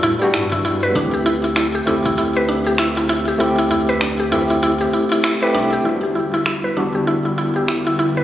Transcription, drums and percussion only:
0.03 darbuka ka soft
0.21 open hi-hat soft
0.21 shaker medium
0.34 finger snap medium
0.34 open hi-hat medium
0.34 shaker medium
0.52 kick medium
0.52 open hi-hat soft
0.52 darbuka ka medium
0.52 darbuka tek medium
0.52 shaker soft
0.83 open hi-hat soft
0.83 darbuka ka soft
0.83 darbuka tek soft
0.83 shaker medium
0.95 kick loud
0.95 open hi-hat medium
0.95 shaker medium
1.14 shaker soft
1.44 open hi-hat soft
1.44 shaker medium
1.56 finger snap medium
1.56 open hi-hat medium
1.56 darbuka tek medium
1.56 shaker soft
1.75 shaker soft
1.87 darbuka dum medium
2.05 kick medium
2.05 open hi-hat soft
2.05 darbuka ka medium
2.05 shaker medium
2.17 open hi-hat medium
2.17 shaker medium
2.35 open hi-hat soft
2.35 shaker soft
2.66 open hi-hat soft
2.66 shaker medium
2.78 finger snap loud
2.78 open hi-hat medium
2.78 shaker medium
2.97 open hi-hat soft
2.97 darbuka ka medium
2.97 darbuka tek medium
2.97 shaker soft
3.09 darbuka ka medium
3.28 shaker medium
3.40 open hi-hat medium
3.40 shaker medium
3.58 open hi-hat soft
3.58 shaker soft
3.70 darbuka dum medium
3.89 open hi-hat soft
3.89 shaker medium
4.01 finger snap loud
4.01 open hi-hat medium
4.01 darbuka tek medium
4.01 shaker soft
4.19 open hi-hat soft
4.19 shaker soft
4.32 darbuka dum medium
4.50 open hi-hat soft
4.50 darbuka ka medium
4.50 shaker medium
4.62 open hi-hat medium
4.62 shaker medium
4.81 open hi-hat soft
4.81 darbuka ka medium
4.81 shaker soft
4.93 darbuka ka soft
5.12 open hi-hat soft
5.12 shaker medium
5.24 finger snap loud
5.24 open hi-hat medium
5.24 shaker medium
5.42 open hi-hat soft
5.42 darbuka ka medium
5.42 darbuka tek medium
5.42 shaker soft
5.73 open hi-hat soft
5.73 darbuka ka soft
5.73 darbuka tek soft
5.73 shaker medium
6.46 finger snap medium
7.68 finger snap medium

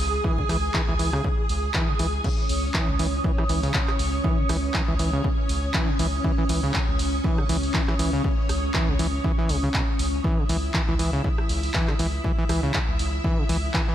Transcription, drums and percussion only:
0.24 kick loud
0.38 kick medium
0.49 cross-stick medium
0.49 open hi-hat loud
0.74 kick loud
0.74 clap loud
0.99 open hi-hat loud
1.13 cross-stick medium
1.24 kick loud
1.49 open hi-hat loud
1.74 kick loud
1.74 clap loud
1.99 open hi-hat loud
2.24 kick loud
2.24 crash medium
2.49 open hi-hat loud
2.74 kick loud
2.74 clap loud
2.99 open hi-hat loud
3.24 kick loud
3.38 cross-stick medium
3.49 open hi-hat loud
3.63 open hi-hat medium
3.74 kick loud
3.74 clap loud
3.88 cross-stick medium
3.88 clap soft
3.99 open hi-hat loud
4.24 kick loud
4.49 cross-stick medium
4.49 open hi-hat loud
4.74 kick loud
4.74 clap loud
4.99 open hi-hat loud
5.24 kick loud
5.49 open hi-hat loud
5.74 kick loud
5.74 clap loud
5.99 open hi-hat loud
6.24 kick loud
6.49 open hi-hat loud
6.74 kick loud
6.74 clap loud
6.99 open hi-hat loud
7.24 kick loud
7.38 cross-stick medium
7.49 open hi-hat loud
7.63 open hi-hat medium
7.74 kick loud
7.74 clap loud
7.88 cross-stick medium
7.88 clap soft
7.99 open hi-hat loud
8.24 kick loud
8.49 cross-stick medium
8.49 open hi-hat loud
8.74 kick loud
8.74 clap loud
8.99 open hi-hat loud
9.24 kick loud
9.49 open hi-hat loud
9.74 kick loud
9.74 clap loud
9.99 open hi-hat loud
10.24 kick loud
10.49 open hi-hat loud
10.74 kick loud
10.74 clap loud
10.99 open hi-hat loud
11.24 kick loud
11.38 cross-stick medium
11.49 open hi-hat loud
11.63 open hi-hat medium
11.74 kick loud
11.74 clap loud
11.88 cross-stick medium
11.88 clap soft
11.99 open hi-hat loud
12.24 kick loud
12.49 cross-stick medium
12.49 open hi-hat loud
12.74 kick loud
12.74 clap loud
12.99 open hi-hat loud
13.24 kick loud
13.49 open hi-hat loud
13.74 kick loud
13.74 clap loud

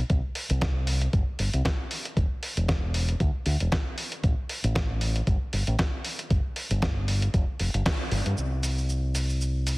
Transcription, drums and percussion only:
0.10 kick loud
0.10 closed hi-hat soft
0.35 open hi-hat loud
0.50 closed hi-hat medium
0.61 kick loud
0.61 snare loud
0.61 closed hi-hat soft
0.87 open hi-hat loud
1.01 closed hi-hat medium
1.13 kick loud
1.13 closed hi-hat soft
1.39 open hi-hat loud
1.54 closed hi-hat medium
1.65 kick loud
1.65 snare loud
1.65 closed hi-hat soft
1.91 open hi-hat loud
2.05 closed hi-hat medium
2.17 kick loud
2.17 closed hi-hat soft
2.43 open hi-hat medium
2.57 closed hi-hat medium
2.68 kick loud
2.68 snare loud
2.68 closed hi-hat medium
2.94 open hi-hat loud
3.09 closed hi-hat medium
3.20 kick loud
3.20 closed hi-hat soft
3.46 open hi-hat medium
3.60 closed hi-hat medium
3.72 kick loud
3.72 snare loud
3.72 closed hi-hat soft
3.98 open hi-hat loud
4.12 closed hi-hat medium
4.24 kick loud
4.24 closed hi-hat medium
4.49 open hi-hat loud
4.64 closed hi-hat medium
4.75 kick loud
4.75 snare loud
4.75 closed hi-hat medium
5.01 open hi-hat loud
5.16 closed hi-hat medium
5.27 kick loud
5.27 closed hi-hat medium
5.53 open hi-hat loud
5.67 closed hi-hat medium
5.79 kick loud
5.79 snare loud
5.79 closed hi-hat medium
6.05 open hi-hat loud
6.19 closed hi-hat medium
6.30 kick loud
6.30 closed hi-hat medium
6.56 open hi-hat loud
6.71 closed hi-hat medium
6.82 kick loud
6.82 snare loud
6.82 closed hi-hat medium
7.08 open hi-hat loud
7.22 closed hi-hat medium
7.34 kick loud
7.34 closed hi-hat medium
7.60 open hi-hat medium
7.74 closed hi-hat medium
7.86 kick loud
7.86 snare loud
7.86 open hi-hat medium
8.11 open hi-hat loud
8.26 closed hi-hat medium
8.38 cabasa soft
8.63 open hi-hat medium
8.63 cabasa medium
8.78 cabasa soft
8.89 cabasa soft
9.15 open hi-hat medium
9.15 cabasa medium
9.30 cabasa soft
9.41 cabasa soft
9.67 open hi-hat medium
9.67 cabasa medium

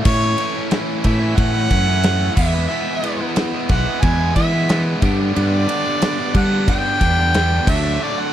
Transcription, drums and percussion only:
0.05 kick loud
0.05 crash loud
0.38 ride medium
0.71 snare loud
0.71 ride loud
1.04 kick medium
1.04 ride medium
1.38 kick loud
1.38 ride loud
1.71 kick medium
1.71 ride medium
2.03 snare loud
2.03 ride loud
2.37 kick loud
2.37 crash loud
3.03 ride medium
3.36 snare loud
3.36 ride loud
3.69 kick medium
3.69 ride medium
4.02 kick loud
4.02 ride loud
4.36 kick medium
4.36 ride medium
4.69 snare loud
4.69 ride loud
5.02 kick loud
5.02 ride medium
5.36 ride loud
5.69 ride medium
6.02 snare loud
6.02 ride loud
6.35 kick medium
6.35 ride medium
6.68 kick loud
6.68 ride loud
7.01 kick medium
7.01 ride medium
7.34 snare loud
7.34 ride loud
7.67 kick loud
7.67 crash loud

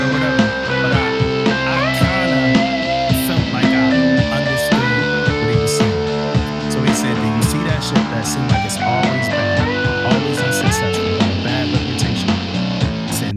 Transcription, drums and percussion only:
0.12 open hi-hat medium
0.39 snare loud
0.39 open hi-hat medium
0.65 open hi-hat medium
0.92 kick loud
0.92 open hi-hat medium
1.19 kick medium
1.19 open hi-hat medium
1.46 snare loud
1.46 open hi-hat medium
1.74 open hi-hat medium
2.01 kick loud
2.01 open hi-hat medium
2.28 open hi-hat medium
2.55 snare loud
2.55 open hi-hat medium
2.82 open hi-hat medium
3.09 kick medium
3.09 open hi-hat loud
3.37 kick medium
3.37 open hi-hat medium
3.63 snare loud
3.63 open hi-hat medium
3.91 open hi-hat medium
4.17 kick loud
4.17 open hi-hat loud
4.46 open hi-hat medium
4.72 snare loud
4.72 open hi-hat medium
4.99 open hi-hat medium
5.13 snare soft
5.26 kick loud
5.26 open hi-hat medium
5.53 kick medium
5.53 open hi-hat medium
5.80 snare loud
5.80 open hi-hat medium
6.07 open hi-hat medium
6.34 kick loud
6.34 open hi-hat medium
6.60 open hi-hat medium
6.87 snare loud
6.87 open hi-hat medium
7.15 open hi-hat medium
7.42 kick medium
7.42 open hi-hat loud
7.69 kick medium
7.69 open hi-hat medium
7.95 snare loud
7.95 open hi-hat medium
8.23 open hi-hat medium
8.49 kick loud
8.49 closed hi-hat loud
8.49 crash loud
8.76 closed hi-hat medium
9.03 snare loud
9.03 closed hi-hat medium
9.30 closed hi-hat medium
9.57 kick medium
9.57 closed hi-hat loud
9.84 kick medium
9.84 closed hi-hat medium
10.11 snare loud
10.11 closed hi-hat medium
10.39 closed hi-hat medium
10.66 kick loud
10.66 closed hi-hat loud
10.93 closed hi-hat medium
11.20 snare loud
11.20 closed hi-hat loud
11.48 closed hi-hat medium
11.74 kick medium
11.74 closed hi-hat loud
12.01 kick medium
12.01 closed hi-hat medium
12.28 snare loud
12.28 closed hi-hat medium
12.55 closed hi-hat medium
12.81 kick loud
12.81 closed hi-hat loud
13.08 closed hi-hat medium

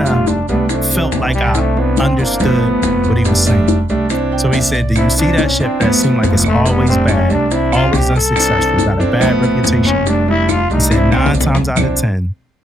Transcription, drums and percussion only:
0.06 high bongo soft
0.06 high conga soft
0.06 maracas medium
0.27 high bongo medium
0.27 high conga medium
0.27 maracas medium
0.48 maracas soft
0.69 high bongo medium
0.69 high conga soft
0.69 maracas medium
0.91 high bongo soft
0.91 high conga soft
0.91 maracas medium
1.12 high bongo medium
1.12 low bongo medium
1.12 high conga medium
1.12 maracas medium
1.33 high bongo soft
1.33 maracas soft
1.55 high bongo medium
1.55 high conga soft
1.55 maracas medium
1.76 high bongo soft
1.76 high conga soft
1.97 high bongo medium
1.97 high conga medium
1.97 maracas medium
2.18 high conga soft
2.18 maracas soft
2.40 high bongo medium
2.40 high conga soft
2.40 low conga medium
2.40 maracas medium
2.61 high bongo soft
2.61 high conga soft
2.83 high bongo medium
2.83 low bongo medium
2.83 high conga medium
2.83 maracas medium
3.04 high bongo soft
3.04 high conga medium
3.04 maracas soft
3.24 high bongo medium
3.24 high conga soft
3.24 maracas medium
3.46 high bongo soft
3.46 high conga soft
3.46 maracas medium
3.68 high bongo medium
3.68 high conga soft
3.68 maracas medium
3.89 maracas soft
4.10 high bongo medium
4.10 high conga soft
4.10 maracas medium
4.31 high bongo soft
4.31 high conga soft
4.53 high bongo medium
4.53 low bongo medium
4.53 high conga medium
4.53 maracas medium
4.74 high bongo soft
4.74 maracas soft
4.96 high bongo medium
4.96 high conga soft
4.96 claves medium
4.96 maracas medium
5.17 high bongo soft
5.17 high conga soft
5.38 high bongo medium
5.38 high conga medium
5.38 maracas medium
5.60 high conga soft
5.60 maracas soft
5.81 high bongo medium
5.81 high conga soft
5.81 low conga medium
5.81 claves medium
5.81 maracas medium
6.02 high bongo soft
6.02 high conga soft
6.02 maracas medium
6.23 high bongo medium
6.23 low bongo medium
6.23 high conga medium
6.23 maracas medium
6.44 high bongo soft
6.44 high conga medium
6.44 claves medium
6.44 maracas soft
6.66 high bongo medium
6.66 maracas medium
6.87 high bongo soft
6.87 high conga soft
6.87 maracas medium
7.08 high bongo medium
7.08 high conga medium
7.08 claves medium
7.08 maracas medium
7.30 maracas soft
7.51 high bongo medium
7.51 high conga soft
7.51 maracas medium
7.72 high bongo soft
7.72 high conga soft
7.72 claves medium
7.72 maracas medium
7.93 high bongo medium
7.93 low bongo medium
7.93 high conga medium
7.93 maracas medium
8.14 high bongo soft
8.14 maracas soft
8.36 high bongo medium
8.36 high conga soft
8.36 claves medium
8.36 maracas medium
8.57 high bongo soft
8.57 high conga soft
8.78 high bongo medium
8.78 high conga medium
8.78 maracas medium
9.00 high conga soft
9.00 maracas soft
9.21 high bongo medium
9.21 high conga soft
9.21 low conga medium
9.21 claves medium
9.21 maracas medium
9.43 high bongo soft
9.43 high conga soft
9.43 maracas medium
9.64 high bongo medium
9.64 low bongo medium
9.64 high conga medium
9.64 maracas medium
9.85 high bongo soft
9.85 high conga medium
9.85 claves medium
9.85 maracas soft
10.06 high bongo medium
10.06 high conga soft
10.06 maracas medium
10.27 high bongo soft
10.27 high conga soft
10.49 high bongo medium
10.49 high conga medium
10.49 claves medium
10.49 maracas medium
10.71 maracas soft
10.91 high bongo medium
10.91 high conga soft
10.91 maracas medium
11.12 high bongo medium
11.12 high conga loud
11.12 claves medium
11.26 low bongo loud
11.33 high conga medium
11.33 maracas medium
11.41 low bongo medium
11.55 low bongo medium
11.55 low conga medium
11.55 maracas soft
11.76 low bongo medium
11.76 low conga loud
11.76 claves loud
11.76 maracas loud

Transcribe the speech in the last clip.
of felt like I understood what he was saying. So he said, Do you see that ship that seemed like it's always bad, always unsuccessful, got a bad reputation? He said, Nine times out of 10,